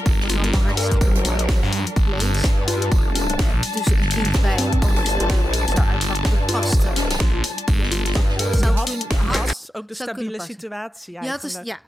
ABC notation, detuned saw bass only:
X:1
M:4/4
L:1/16
Q:"Swing 16ths" 1/4=126
K:Gm
V:1 name="Detuned saw bass" clef=bass
G,,,4 z8 z G,,2 z | G,,,4 z8 B,,,2 z2 | G,,,4 z12 | G,,,4 z8 B,,,2 z2 |
G,,,4 z8 F,,,2 z2 |]